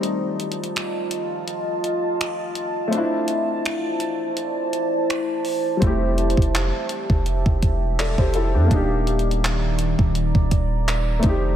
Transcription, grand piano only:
Already playing: G3 A3 C4 D#4
2.88 A3 C4
2.94 D4 E4
5.77 G3 C4
5.83 A3 E4 G4
7.99 A4 D5
8.19 G4 C5
8.35 E4 A4
8.54 D4 G4
8.66 A#3 D4
8.73 D#4 G4
11.19 A3 C4
11.26 D#4 G4

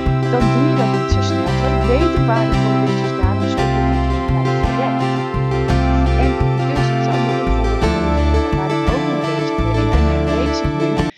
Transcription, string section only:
Already playing: C5 E5 G5 E6
3.57 A4 A5 C6
5.72 D6
7.83 E5

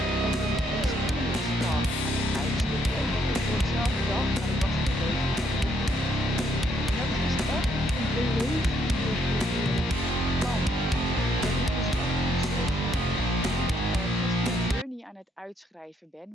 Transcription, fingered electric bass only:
Already playing: C1
0.58 D1
0.84 C1
1.09 F1
1.34 A#1
1.84 C1
2.60 D1
2.85 C1
3.10 F1
3.36 C1
3.61 D#1
3.85 C1
4.62 D1
4.87 C1
5.12 F1
5.37 C1
5.62 D#1
5.88 C1
6.63 D1
6.89 C1
7.14 F1
7.38 C1
7.64 D#1
7.89 C1
8.65 D1
8.90 C1
9.15 F1
9.40 A#1
9.91 F1
10.67 G1
10.92 F1
11.17 A#1
11.42 F1
11.68 G#1
11.93 F1
12.68 G1
12.94 F1
13.18 A#1
13.44 F1
13.69 G#1
13.95 A#1
14.70 C2

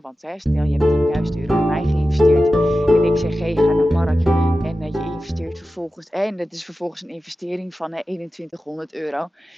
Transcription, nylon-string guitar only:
0.80 D4 F4 A4
1.49 D4 F4 G4
2.19 D4 F4 A4
2.36 F5
2.53 D5
2.87 D4 F4 A4
3.57 C#4 E4 A4
4.26 C#4 E4 G4
4.94 C#4 E4 G4
5.46 A4
5.55 C#5
5.64 C#4 E4 G4 E5

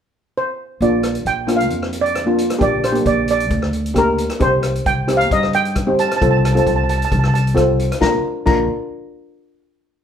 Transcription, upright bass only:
0.81 A#1
1.25 A#1
1.70 F2
2.61 A#1
3.06 A#1
3.51 D2
4.41 C2
4.86 C2
5.31 G2
6.22 C2
6.66 C2
7.12 C2
8.02 A#1
8.47 A#1

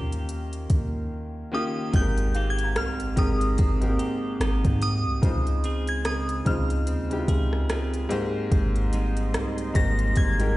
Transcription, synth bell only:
1.54 D#6
1.96 G6
2.50 G#6
2.77 F6
3.19 D#6
4.83 D#6
5.89 G#6
6.06 D#6
6.47 F6
9.76 A#6
10.17 G#6

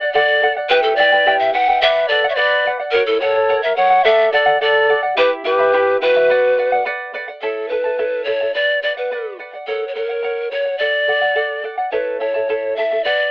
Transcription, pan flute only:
Already playing: D5
0.13 D5
0.70 B4
0.83 A4
0.96 D5
1.39 E5
1.53 F#5
1.81 E5
2.08 D5
2.29 E5
2.35 D5
2.91 A#4
3.06 A4
3.20 C#5
3.62 E5
3.76 F#5
4.04 E5
4.32 D5
4.62 D5
5.18 B4
5.45 B4
6.01 B4
7.41 A4
7.68 B4
8.24 C#5
8.54 D5
8.83 D5
8.97 B4
9.67 A4
9.88 C#5
9.95 A#4
10.51 C#5
10.78 D5
11.91 B4
12.20 C#5
12.76 E5
13.04 D5

